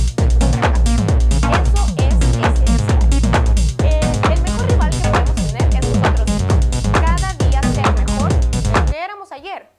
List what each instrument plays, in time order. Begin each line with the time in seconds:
0.08 closed hi-hat
0.18 acid bass A#2, kick, closed hi-hat, mid tom
0.30 sub bass A#1, closed hi-hat
0.41 sub bass A#1, acid bass B2, synth stab F3 A#3 C#4, mid tom, open hi-hat
0.53 acid bass A#2, closed hi-hat
0.63 acid bass A#3, kick, clap, closed hi-hat
0.75 sub bass A#1, closed hi-hat, mid tom
0.86 sub bass A#1, acid bass A#3, open hi-hat
0.98 acid bass G#2, closed hi-hat, mid tom
1.09 acid bass A#2, kick, closed hi-hat
1.20 sub bass A#1, closed hi-hat
1.31 sub bass A#1, acid bass C#3, mid tom, open hi-hat
1.43 sub bass A#1, acid bass A#2, synth stab F3 A#3 C#4, closed hi-hat
1.54 kick, clap, closed hi-hat, mid tom
1.66 sub bass A#1, acid bass A#2, closed hi-hat
1.76 sub bass A#1, open hi-hat
1.88 closed hi-hat, mid tom
1.99 acid bass A#2, kick, closed hi-hat
2.11 sub bass A#1, closed hi-hat, mid tom
2.21 sub bass A#1, acid bass B2, synth stab F3 A#3 C#4, open hi-hat
2.33 acid bass A#2, closed hi-hat
2.44 acid bass A#3, kick, clap, closed hi-hat, mid tom
2.56 sub bass A#1, closed hi-hat
2.66 sub bass A#1, acid bass A#3, mid tom, open hi-hat
2.78 acid bass G#2, closed hi-hat
2.89 acid bass A#2, kick, clap, closed hi-hat
3.01 sub bass A#1, closed hi-hat, mid tom
3.12 sub bass A#1, acid bass C#4, open hi-hat
3.23 sub bass A#1, acid bass A#2, closed hi-hat, mid tom
3.34 kick, clap, closed hi-hat
3.46 sub bass A#1, acid bass G#2, closed hi-hat
3.57 sub bass A#1, mid tom, open hi-hat
3.69 closed hi-hat
3.79 acid bass G#2, kick, closed hi-hat
3.91 sub bass G#1, closed hi-hat
4.02 sub bass G#1, acid bass A#2, synth stab D#3 G#3 B3, mid tom, open hi-hat
4.14 acid bass G#2, closed hi-hat
4.24 acid bass G#3, kick, clap, closed hi-hat, mid tom
4.36 sub bass G#1, closed hi-hat
4.47 sub bass G#1, acid bass G#3, open hi-hat
4.59 acid bass F#2, closed hi-hat, mid tom
4.70 acid bass G#2, kick, closed hi-hat
4.81 sub bass G#1, closed hi-hat, mid tom
4.92 sub bass G#1, acid bass B2, open hi-hat
5.04 sub bass G#1, acid bass G#2, synth stab D#3 G#3 B3, closed hi-hat
5.15 kick, clap, closed hi-hat, mid tom
5.26 sub bass G#1, acid bass G#2, closed hi-hat
5.37 sub bass G#1, mid tom, open hi-hat
5.49 closed hi-hat
5.60 acid bass G#2, kick, closed hi-hat
5.72 sub bass G#1, closed hi-hat, mid tom
5.82 sub bass G#1, acid bass A#2, synth stab D#3 G#3 B3, open hi-hat
5.94 acid bass G#2, closed hi-hat, mid tom
6.05 acid bass G#3, kick, clap, closed hi-hat
6.17 sub bass G#1, closed hi-hat
6.27 sub bass G#1, acid bass G#3, mid tom, open hi-hat
6.39 acid bass F#2, closed hi-hat
6.50 acid bass G#2, kick, clap, closed hi-hat, mid tom
6.62 sub bass G#1, closed hi-hat
6.72 sub bass G#1, acid bass B2, open hi-hat
6.84 sub bass G#1, acid bass G#2, closed hi-hat, mid tom
6.95 kick, clap, closed hi-hat
7.07 sub bass G#1, acid bass G#2, closed hi-hat, mid tom
7.17 sub bass G#1, open hi-hat
7.29 closed hi-hat
7.40 acid bass G#2, kick, closed hi-hat, mid tom
7.52 sub bass G#1, closed hi-hat
7.63 sub bass G#1, acid bass A#2, synth stab D#3 G#3 B3, mid tom, open hi-hat
7.74 acid bass G#2, closed hi-hat
7.85 acid bass G#3, kick, clap, closed hi-hat
7.97 sub bass G#1, closed hi-hat, mid tom
8.08 sub bass G#1, acid bass G#3, open hi-hat
8.20 acid bass F#2, closed hi-hat, mid tom
8.30 acid bass G#2, kick, closed hi-hat
8.42 sub bass G#1, closed hi-hat
8.53 sub bass G#1, acid bass B2, mid tom, open hi-hat
8.65 sub bass G#1, acid bass G#2, closed hi-hat
8.75 kick, clap, closed hi-hat, mid tom
8.87 sub bass G#1, acid bass G#2, closed hi-hat